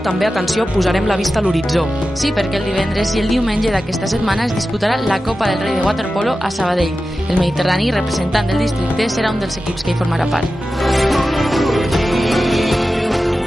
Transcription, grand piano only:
0.11 0.42 D#3 medium
0.11 0.42 D#4 medium
0.11 0.42 D#5 medium
0.49 0.80 F#3 medium
0.49 0.80 F#4 medium
0.49 0.80 A4 medium
0.86 1.02 D#3 medium
0.86 1.02 D#4 medium
0.86 1.02 D#5 medium
1.05 1.37 F#3 medium
1.05 1.37 F#4 medium
1.05 1.37 G#4 medium
1.44 1.60 E3 medium
1.44 1.60 E4 medium
1.44 1.60 E5 medium
1.63 1.79 G#3 medium
1.63 1.79 G#4 medium
1.63 1.79 B4 medium
1.82 2.14 E3 medium
1.82 2.14 E4 medium
1.82 2.14 E5 medium
2.20 2.36 G#3 medium
2.20 2.36 G#4 medium
2.20 2.36 B4 medium
2.40 2.55 E3 medium
2.40 2.56 E4 medium
2.40 2.56 E5 medium
2.60 2.91 G#3 medium
2.60 2.91 G#4 medium
2.60 2.91 B4 medium
2.97 3.13 E3 medium
2.97 3.13 E4 medium
2.97 3.13 E5 medium
3.16 3.48 E3 medium
3.16 3.48 E4 medium
3.16 3.48 E5 medium
3.55 3.86 G#3 medium
3.55 3.86 G#4 medium
3.55 3.87 B4 medium
3.93 4.08 E3 medium
3.93 4.08 E4 medium
3.93 4.09 E5 medium
4.11 4.43 G#3 medium
4.11 4.43 G#4 medium
4.11 4.43 B4 medium
4.49 4.65 E3 medium
4.49 4.66 E4 medium
4.49 4.66 E5 medium
4.87 5.19 A3 medium
4.87 5.20 A4 medium
4.87 5.20 A5 medium
5.26 5.42 G3 medium
5.26 5.42 G4 medium
5.26 5.42 G5 medium
5.45 5.61 E3 medium
5.45 5.62 E4 medium
5.45 5.62 E5 medium
5.64 5.96 G3 medium
5.64 5.96 G4 medium
5.64 5.96 G5 medium
6.02 6.18 E3 medium
6.02 6.19 E4 medium
6.02 6.19 E5 medium
6.22 6.38 E3 medium
6.22 6.38 E4 medium
6.22 6.38 E5 medium
6.42 6.73 G3 medium
6.42 6.73 G4 medium
6.42 6.74 G5 medium
6.79 7.11 D#3 medium
6.79 7.11 D#4 medium
6.79 7.11 D#5 medium
7.18 7.34 G3 medium
7.18 7.34 G4 medium
7.18 7.34 G5 medium
7.37 7.52 A#3 medium
7.37 7.53 A#4 medium
7.37 7.53 A#5 medium
7.55 7.87 D4 medium
7.55 7.87 D5 medium
7.55 7.87 D6 medium
7.93 8.25 A3 medium
7.93 8.26 A4 medium
7.93 8.26 A5 medium
8.32 8.48 F3 medium
8.32 8.48 F4 medium
8.32 8.48 F5 medium
8.51 8.67 D3 medium
8.51 8.67 D4 medium
8.51 8.67 D5 medium
8.70 9.01 F3 medium
8.70 9.02 F4 medium
8.70 9.02 F5 medium
9.09 9.25 C3 medium
9.09 9.25 C4 medium
9.09 9.25 C5 medium
9.28 9.44 C3 medium
9.28 9.44 C4 medium
9.28 9.44 C5 medium
9.47 9.78 D#3 medium
9.47 9.78 D#4 medium
9.47 9.78 D#5 medium
9.84 10.16 A#2 medium
9.84 10.16 A#3 medium
9.84 10.16 A#4 medium
10.23 10.39 D3 medium
10.23 10.39 D4 medium
10.23 10.39 D5 medium
10.42 10.58 F3 medium
10.42 10.58 F4 medium
10.42 10.58 F5 medium
10.61 10.93 B3 medium
10.61 10.93 B4 medium
10.61 10.93 B5 medium
10.99 11.30 G3 medium
10.99 11.30 G4 medium
10.99 11.31 G5 medium
11.36 11.53 E3 medium
11.36 11.53 E4 medium
11.36 11.53 E5 medium
11.56 11.72 B2 medium
11.56 11.72 B3 medium
11.56 11.72 B4 medium
11.74 12.06 E3 medium
11.74 12.06 E4 medium
11.74 12.06 E5 medium
12.12 12.29 B2 medium
12.12 12.29 B3 medium
12.12 12.29 B4 medium
12.32 12.48 B2 medium
12.32 12.48 B3 medium
12.32 12.48 B4 medium
12.51 12.75 D3 medium
12.51 12.75 D4 medium
12.51 12.75 D5 medium

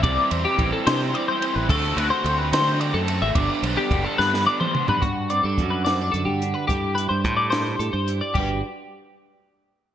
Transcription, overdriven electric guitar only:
0.03 0.58 C3 medium
0.03 0.57 E3 medium
0.03 0.32 G3 loud
0.03 0.31 C4 loud
0.03 0.30 E4 loud
0.31 0.57 G3 medium
0.31 0.59 C4 medium
0.31 0.60 E4 medium
0.57 1.12 E3 medium
0.57 0.87 G3 medium
0.57 0.86 C4 medium
0.57 0.84 E4 medium
0.85 1.13 G3 medium
0.85 1.14 C4 medium
0.85 1.14 E4 medium
1.13 1.67 E3 medium
1.13 1.42 G3 medium
1.13 1.40 C4 medium
1.13 1.39 E4 medium
1.41 1.68 G3 medium
1.41 1.67 C4 medium
1.41 1.67 E4 medium
1.69 2.22 D3 medium
1.69 1.98 A3 loud
1.69 1.96 C4 loud
1.69 1.95 F#4 loud
1.96 2.24 A3 medium
1.96 2.24 C4 medium
1.96 2.26 F#4 medium
2.23 2.77 D3 medium
2.23 2.53 A3 medium
2.23 2.51 C4 medium
2.23 2.51 F#4 medium
2.51 2.79 A3 medium
2.51 2.80 C4 medium
2.51 2.81 F#4 medium
2.79 3.33 D3 medium
2.79 3.08 A3 medium
2.79 3.07 C4 medium
2.79 3.07 F#4 medium
3.07 3.34 A3 medium
3.07 3.34 C4 medium
3.07 3.36 F#4 medium
3.34 3.90 G2 medium
3.34 3.89 D3 loud
3.34 3.64 G3 loud
3.34 3.63 B3 loud
3.34 3.62 D4 loud
3.63 3.90 G3 medium
3.63 3.91 B3 medium
3.63 3.92 D4 medium
3.91 4.46 D3 medium
3.91 4.19 G3 medium
3.91 4.18 B3 medium
3.91 4.17 D4 medium
4.18 4.46 G3 medium
4.18 4.47 B3 medium
4.18 4.48 D4 medium
4.47 5.00 D3 medium
4.47 4.76 G3 medium
4.47 4.75 B3 medium
4.47 4.73 D4 medium
4.74 5.01 G3 medium
4.74 5.01 B3 medium
4.74 5.00 D4 medium

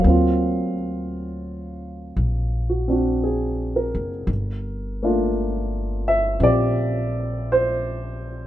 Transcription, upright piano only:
0.00 4.25 F#3 soft
0.00 4.27 A#3 soft
0.00 0.73 F5 medium
0.06 2.86 C4 soft
0.06 4.31 F4 soft
2.69 2.90 F#4 soft
2.88 4.28 C4 soft
2.88 4.29 D4 soft
2.88 4.30 F#4 soft
3.24 4.08 G#4 soft
3.76 4.51 A#4 soft
5.03 8.46 A3 soft
5.03 8.46 A#3 soft
5.03 8.46 D4 soft
5.03 6.41 F4 soft
6.08 6.38 E5 medium
6.40 8.46 C4 soft
6.40 8.46 F4 soft
6.40 8.46 G4 soft
6.40 7.50 D5 medium
7.52 8.46 C5 medium

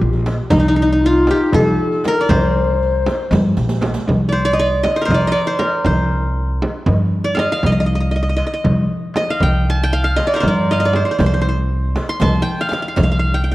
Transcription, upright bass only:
0.02 0.40 A#1 medium
0.53 1.29 C2 loud
1.54 1.73 C2 medium
2.29 3.06 C2 medium
3.31 3.50 G2 loud
3.57 3.95 A#1 medium
4.08 4.84 C2 medium
5.08 5.28 C2 medium
5.86 6.62 C2 medium
6.88 7.45 G2 medium
7.64 8.40 C2 loud
8.65 8.84 C2 medium
9.42 10.18 C2 medium
10.43 11.00 G2 medium
11.19 11.95 C2 loud
12.21 12.40 C2 medium
12.98 13.54 C2 medium

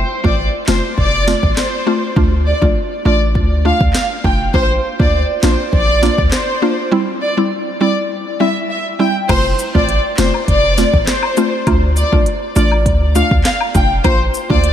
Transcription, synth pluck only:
0.24 0.38 A3 medium
0.24 0.38 C4 medium
0.24 0.38 F4 medium
0.68 0.84 A3 medium
0.68 0.84 C4 medium
0.68 0.84 F4 medium
1.27 1.43 A3 medium
1.27 1.43 C4 medium
1.27 1.43 F4 medium
1.86 2.02 A3 medium
1.86 2.03 C4 medium
1.86 2.03 F4 medium
2.16 2.32 A3 medium
2.16 2.32 D4 medium
2.16 2.32 F4 medium
2.62 2.76 A3 medium
2.62 2.76 D4 medium
2.62 2.76 F4 medium
3.05 3.21 A3 medium
3.05 3.21 D4 medium
3.05 3.22 F4 medium
3.65 3.81 A3 medium
3.65 3.81 D4 medium
3.65 3.81 F4 medium
4.24 4.40 A3 medium
4.24 4.40 D4 medium
4.24 4.41 F4 medium
4.54 4.70 A#3 medium
4.54 4.70 D4 medium
4.54 4.70 F4 loud
4.99 5.14 A#3 medium
4.99 5.14 D4 medium
4.99 5.14 F4 medium
5.43 5.59 A#3 medium
5.43 5.59 D4 medium
5.43 5.59 F4 medium
6.02 6.18 A#3 medium
6.02 6.18 D4 medium
6.02 6.19 F4 medium
6.62 6.78 A#3 medium
6.62 6.78 D4 medium
6.62 6.78 F4 medium
6.92 7.07 G3 medium
6.92 7.08 C4 medium
6.92 7.08 E4 loud
7.37 7.51 G3 medium
7.37 7.51 C4 medium
7.37 7.52 E4 medium
7.81 7.97 G3 medium
7.81 7.97 C4 medium
7.81 7.97 E4 medium
8.40 8.56 G3 medium
8.40 8.56 C4 medium
8.40 8.56 E4 medium
8.99 9.15 G3 medium
8.99 9.15 C4 medium
8.99 9.16 E4 medium
9.29 9.45 A3 medium
9.29 9.45 C4 medium
9.29 9.45 F4 loud
9.75 9.89 A3 medium
9.75 9.89 C4 medium
9.75 9.89 F4 medium
10.18 10.34 A3 medium
10.18 10.34 C4 medium
10.18 10.34 F4 medium
10.78 10.94 A3 medium
10.78 10.94 C4 medium
10.78 10.94 F4 medium
11.37 11.53 A3 medium
11.37 11.53 C4 medium
11.37 11.53 F4 medium
11.67 11.83 A3 medium
11.67 11.83 D4 medium
11.67 11.83 F4 loud
12.12 12.26 A3 medium
12.12 12.27 D4 medium
12.12 12.27 F4 medium
12.56 12.72 A3 medium
12.56 12.72 D4 medium
12.56 12.72 F4 medium
13.15 13.31 A3 medium
13.15 13.31 D4 medium
13.15 13.32 F4 medium
13.75 13.91 A3 medium
13.75 13.91 D4 medium
13.75 13.91 F4 medium
14.04 14.20 A#3 medium
14.04 14.20 D4 medium
14.04 14.21 F4 loud
14.50 14.64 A#3 medium
14.50 14.64 D4 medium
14.50 14.64 F4 medium

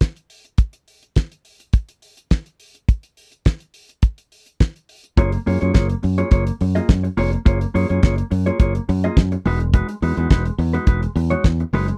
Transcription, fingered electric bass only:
5.18 5.36 F#1 loud
5.47 5.57 F#2 medium
5.62 5.70 F#2 medium
5.75 5.93 F#1 medium
6.04 6.22 F#2 loud
6.32 6.50 F#1 medium
6.61 6.79 F#2 medium
6.89 7.07 F#2 loud
7.17 7.35 F1 loud
7.46 7.64 F#1 loud
7.75 7.84 F#2 loud
7.90 7.98 F#2 medium
8.03 8.21 F#1 loud
8.32 8.49 F#2 loud
8.60 8.78 F#1 loud
8.89 9.07 F#2 loud
9.17 9.35 F#2 loud
9.46 9.81 E1 loud
10.02 10.12 E2 medium
10.17 10.26 E2 loud
10.31 10.49 E1 loud
10.58 10.77 E2 loud
10.87 11.05 E1 medium
11.16 11.34 E2 loud
11.45 11.63 E2 loud
11.73 11.91 F#1 medium

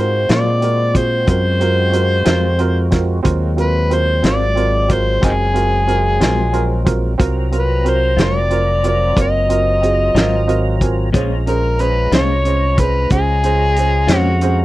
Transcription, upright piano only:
0.00 0.20 C4 medium
0.00 0.21 F4 soft
0.00 0.21 F#4 soft
0.00 0.21 A#4 medium
0.29 0.54 C4 soft
0.29 0.54 F4 soft
0.29 0.54 F#4 soft
0.29 0.55 A#4 medium
0.62 0.87 C4 soft
0.62 0.87 F4 soft
0.62 0.87 F#4 soft
0.62 0.87 A#4 medium
0.94 1.19 C4 soft
0.94 1.19 F4 soft
0.94 1.20 F#4 soft
0.94 1.20 G#4 medium
1.27 1.52 C4 medium
1.27 1.52 F4 soft
1.27 1.53 F#4 soft
1.27 1.53 A#4 medium
1.60 1.85 C4 soft
1.60 1.85 F4 soft
1.60 1.86 F#4 soft
1.60 1.86 A#4 medium
1.92 2.18 C4 medium
1.92 2.18 F4 soft
1.92 2.18 F#4 soft
1.92 2.18 A#4 medium
2.25 2.50 C4 medium
2.25 2.51 F4 medium
2.25 2.51 F#4 medium
2.25 2.51 A#4 medium
2.59 2.84 C4 medium
2.59 2.84 F4 medium
2.59 2.84 F#4 medium
2.59 2.84 A#4 medium
2.91 3.16 C4 medium
2.91 3.17 F4 medium
2.91 3.17 F#4 medium
2.91 3.17 A#4 medium
3.23 3.49 C4 medium
3.23 3.49 F4 medium
3.23 3.49 F#4 medium
3.23 3.49 A#4 medium
3.57 3.82 C4 soft
3.57 3.82 F4 soft
3.57 3.82 F#4 soft
3.57 3.83 A#4 soft
3.90 4.15 C4 medium
3.90 4.15 F4 soft
3.90 4.16 F#4 soft
3.90 4.16 A#4 medium
4.22 4.48 C4 medium
4.22 4.48 F4 soft
4.22 4.48 F#4 soft
4.22 4.49 A#4 medium
4.55 4.81 C4 medium
4.55 4.81 F4 soft
4.55 4.81 F#4 soft
4.55 4.82 A#4 medium
4.88 5.14 C4 soft
4.88 5.14 F4 soft
4.88 5.14 F#4 soft
4.88 5.14 A#4 medium
5.22 5.47 C4 medium
5.22 5.47 F4 soft
5.22 5.47 F#4 soft
5.22 5.47 A#4 medium
5.54 5.79 C4 soft
5.54 5.79 F4 soft
5.54 5.80 F#4 soft
5.54 5.80 A#4 medium
5.87 6.12 C4 soft
5.87 6.13 F4 soft
5.87 6.13 F#4 soft
5.87 6.13 A#4 medium
6.20 6.45 C4 medium
6.20 6.45 F4 medium
6.20 6.46 F#4 medium
6.20 6.46 A#4 medium
6.53 6.78 C4 medium
6.53 6.78 F4 medium
6.53 6.79 F#4 medium
6.53 6.79 A#4 medium
6.85 7.11 C4 medium
6.85 7.11 F4 soft
6.85 7.11 F#4 soft
6.85 7.11 A#4 medium
7.18 7.43 C4 medium
7.18 7.44 F4 medium
7.18 7.44 F#4 medium
7.18 7.44 A#4 medium
7.52 7.77 C4 soft
7.52 7.77 F4 soft
7.52 7.77 F#4 soft
7.52 7.77 A#4 medium
7.84 8.10 C4 soft
7.84 8.10 F4 soft
7.84 8.10 F#4 soft
7.84 8.10 A#4 medium
8.17 8.43 C4 soft
8.17 8.43 F4 soft
8.17 8.43 F#4 soft
8.17 8.43 A#4 medium
8.50 8.75 C4 medium
8.50 8.76 F4 soft
8.50 8.76 F#4 soft
8.50 8.76 A#4 medium
8.84 9.09 C4 medium
8.84 9.09 F4 soft
8.84 9.09 F#4 soft
8.84 9.09 A#4 medium
9.16 9.41 C4 medium
9.16 9.41 F4 soft
9.16 9.42 F#4 soft
9.16 9.42 A#4 medium
9.49 9.74 C4 medium
9.49 9.74 F4 soft
9.49 9.74 F#4 soft
9.49 9.75 A#4 medium
9.82 10.07 C4 medium
9.82 10.07 F4 soft
9.82 10.07 F#4 soft
9.82 10.07 G#4 medium
10.15 10.40 C4 medium
10.15 10.40 F4 medium
10.15 10.41 F#4 medium
10.15 10.41 A#4 medium
10.47 10.72 C4 medium
10.47 10.73 F4 medium
10.47 10.73 F#4 medium
10.47 10.73 A#4 medium
10.47 10.78 D#5 medium
10.81 11.06 C4 medium
10.81 11.06 F4 soft
10.81 11.06 F#4 medium
10.81 11.06 A#4 medium
10.81 11.12 G#5 soft
11.15 11.39 C#4 medium
11.15 11.39 G#4 medium
11.15 11.39 C5 medium
11.47 11.71 C#4 soft
11.47 11.72 G#4 soft
11.47 11.72 C5 medium
11.80 12.04 C#4 soft
11.80 12.05 G#4 soft
11.80 12.05 C5 medium
12.12 12.37 C#4 soft
12.12 12.37 G#4 soft
12.12 12.38 C5 medium
12.45 12.70 C#4 soft
12.45 12.70 G#4 soft
12.45 12.70 C5 medium
12.78 13.03 C#4 soft
12.78 13.03 G#4 soft
12.78 13.03 C5 medium
13.11 13.36 C#4 soft
13.11 13.36 G#4 soft
13.11 13.36 C5 medium
13.43 13.68 C#4 medium
13.43 13.69 G#4 soft
13.43 13.69 C5 medium
13.77 14.02 C#4 soft
13.77 14.02 G#4 soft
13.77 14.02 C5 medium
14.09 14.34 C#4 medium
14.09 14.35 G#4 medium
14.09 14.35 C5 medium
14.42 14.65 C#4 medium
14.42 14.65 G#4 medium
14.42 14.65 C5 medium

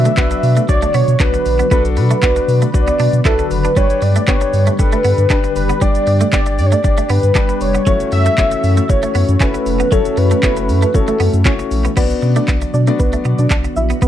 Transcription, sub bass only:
0.17 0.34 B1 loud
0.43 0.60 B2 loud
0.69 0.86 B1 loud
0.94 1.03 B2 loud
1.08 1.16 B2 loud
1.20 1.37 B1 loud
1.46 1.62 A#1 medium
1.71 1.98 B1 loud
1.97 2.14 B2 loud
2.23 2.39 B1 loud
2.48 2.65 B2 loud
2.74 2.91 B1 loud
3.00 3.08 B2 loud
3.13 3.21 B2 loud
3.25 3.42 B1 loud
3.51 3.67 F#1 loud
3.77 3.93 G1 loud
4.02 4.19 G2 loud
4.28 4.44 G1 loud
4.53 4.70 G2 loud
4.79 4.96 G1 loud
5.05 5.13 G2 loud
5.18 5.26 G2 loud
5.30 5.47 G1 loud
5.56 5.73 F#1 medium
5.82 5.98 G1 loud
6.07 6.24 G2 medium
6.33 6.60 G1 loud
6.58 6.75 G2 loud
6.84 7.01 G1 loud
7.10 7.19 G2 loud
7.23 7.31 G2 loud
7.35 7.52 G1 medium
7.61 7.78 F1 medium
7.87 8.03 F#1 loud
8.12 8.29 F#2 loud
8.38 8.55 F#1 loud
8.64 8.80 F#2 loud
8.89 9.06 F#1 loud
9.15 9.24 F#2 loud
9.29 9.36 F#2 loud
9.40 9.57 F#1 loud
9.66 9.83 F1 medium
9.92 10.08 F#1 loud
10.17 10.34 F#2 loud
10.43 10.70 F#1 loud
10.69 10.85 F#2 loud
10.95 11.11 F#1 loud
11.20 11.29 F#2 loud
11.34 11.47 F#2 loud
11.45 11.62 F#1 loud
11.71 11.88 A#1 loud
11.97 12.14 B1 loud
12.23 12.39 B2 loud
12.48 12.65 B1 loud
12.74 12.90 B2 loud
13.00 13.16 B1 loud
13.25 13.34 B2 loud
13.39 13.47 B2 loud
13.50 13.67 B1 loud
13.76 13.93 A#1 medium
14.02 14.07 B1 loud

